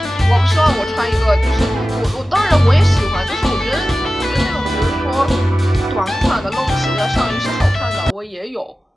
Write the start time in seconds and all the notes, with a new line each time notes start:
Already playing: G2
0.03 D4, snare, closed hi-hat
0.19 F#2 G4, kick, snare, closed hi-hat
0.36 E4
0.50 A4, snare, closed hi-hat
0.66 E2, kick, snare, closed hi-hat
0.97 snare, closed hi-hat
1.12 C2, kick, snare, closed hi-hat
1.42 A3 B3 C4 E4 G4, snare, closed hi-hat
1.59 A1, kick, snare, closed hi-hat
1.89 snare, closed hi-hat
2.04 G1, kick, snare, closed hi-hat
2.35 A4, snare, closed hi-hat
2.50 F#1 D5, kick, snare, closed hi-hat
2.67 A4
2.81 G3 B3 D4 E4 A4, snare, closed hi-hat
2.96 E1 D5, kick, snare, closed hi-hat
3.14 A4
3.27 A4, muted upright bass stroke, snare, closed hi-hat
3.42 G1 D5, kick, snare, closed hi-hat
3.61 A4
3.73 G3 B3 D4 E4 F#4 A4, snare, closed hi-hat
3.89 B1 D5, kick, snare, closed hi-hat
4.06 A4
4.20 B4, snare, closed hi-hat
4.36 D2, kick, snare, closed hi-hat
4.65 G3 B3 D4 E4 G4, snare, closed hi-hat
4.82 E2, kick, snare, closed hi-hat
5.12 snare, closed hi-hat
5.28 F#2 B3 D4 E4 F#4 G4, kick, snare, closed hi-hat
5.59 snare, closed hi-hat
5.75 G2, kick, snare, closed hi-hat
6.06 A5, snare, closed hi-hat
6.21 D3, kick, snare, closed hi-hat
6.52 A5, snare, closed hi-hat
6.68 C3 G3 C4 D4 E4 A#4 G5, kick, snare, closed hi-hat
6.84 E5
6.98 G5, snare, closed hi-hat
7.14 A#2 E5, kick, snare, closed hi-hat
7.30 D5
7.44 G3 C4 D4 E4 A#4 C5, snare, closed hi-hat
7.60 G2 D5, kick, snare, closed hi-hat
7.75 E5
7.91 snare, closed hi-hat
8.05 C2 G3 C4 D4 E4 A#4, kick, closed hi-hat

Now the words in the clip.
我不希望我穿一个，就是我我当然我也喜欢，就是我觉得我觉得那种比如说短款的露脐的上衣是好看的，我也有，